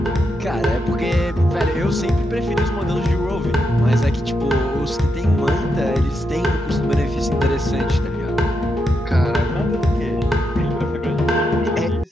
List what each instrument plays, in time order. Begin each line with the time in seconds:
Already playing: sub bass A#1
0.05 handpan A#4, cross-stick, muted conga
0.15 sub bass A#1, kick, high conga
0.29 muted conga
0.40 handpan G#3
0.54 handpan F4, muted conga
0.63 handpan A#3, kick, cross-stick, high conga
0.78 handpan F4
0.88 sub bass A#1, handpan A#3, muted conga, high conga
1.02 handpan G#4
1.12 kick, muted conga
1.36 sub bass F2, handpan F4, mid tom, muted conga, high conga
1.51 handpan A#4
1.61 kick, cross-stick, muted conga
1.75 mid tom
1.84 sub bass A#1, handpan G#3, high conga
1.99 handpan F4, muted conga
2.09 sub bass A#1, handpan A#3, kick, high conga
2.23 handpan F4, muted conga
2.33 handpan A#3
2.47 handpan G#4, muted conga
2.58 kick, cross-stick, high conga
2.82 sub bass A#1, handpan F4, mid tom, muted conga, high conga
2.96 handpan A#4
3.05 kick, muted conga, low conga
3.30 sub bass F1, handpan G#3, muted conga, high conga
3.44 handpan A#3, low conga
3.54 handpan A#3, kick, cross-stick, muted conga
3.69 sub bass A#2, handpan F4
3.78 handpan G#4, high conga, low conga
3.92 handpan A#3, cross-stick, muted conga
4.02 sub bass A#1, handpan A#3, kick, high conga
4.17 handpan F4, muted conga
4.27 handpan A#3
4.41 handpan G#4, muted conga
4.51 kick, cross-stick, high conga
4.75 sub bass A#1, handpan F4, muted conga, high conga
4.90 handpan A#4
4.99 kick, muted conga
5.23 sub bass F2, handpan G#3, mid tom, muted conga, high conga
5.38 handpan F4
5.47 handpan A#3, kick, cross-stick, muted conga
5.62 handpan F4, mid tom
5.72 sub bass A#1, handpan A#3, high conga
5.86 handpan G#4, muted conga
5.96 sub bass A#1, kick, high conga
6.11 muted conga
6.21 handpan F4
6.35 handpan A#4, muted conga
6.45 kick, cross-stick, high conga
6.69 sub bass A#1, handpan G#3, mid tom, muted conga, high conga
6.83 handpan F4
6.93 handpan A#3, kick, muted conga, low conga
7.08 handpan F4
7.17 sub bass G#1, handpan A#3, muted conga, high conga
7.32 handpan G#4, low conga
7.42 kick, cross-stick, muted conga
7.56 sub bass A#1
7.65 handpan F4, high conga, low conga
7.80 handpan A#4, cross-stick, muted conga
7.90 sub bass A#1, kick, high conga
8.04 muted conga
8.14 handpan G#3
8.28 handpan F4, muted conga
8.38 handpan A#3, kick, cross-stick, high conga
8.53 handpan F4
8.62 sub bass A#1, handpan A#3, muted conga, high conga
8.77 handpan G#4
8.87 kick, muted conga
9.11 sub bass F2, handpan F4, mid tom, muted conga, high conga
9.25 handpan A#4
9.35 kick, cross-stick, muted conga
9.49 mid tom
9.59 sub bass A#1, handpan G#3, high conga
9.74 handpan F4, muted conga
9.83 sub bass A#1, handpan A#3, kick, high conga
9.98 handpan F4, muted conga
10.08 handpan A#3
10.22 handpan G#4, kick, muted conga
10.32 kick, cross-stick, high conga
10.56 sub bass A#1, handpan F4, mid tom, muted conga, high conga
10.71 handpan A#4
10.80 muted conga, low conga
11.04 handpan G#3, mid tom, muted conga, high conga
11.18 handpan F4, low conga
11.29 handpan A#3, cross-stick, muted conga
11.43 handpan F4
11.52 handpan A#3, high conga, low conga
11.67 handpan G#4, cross-stick, muted conga
11.77 handpan A#3, sub drop, high conga
11.91 handpan F4, muted conga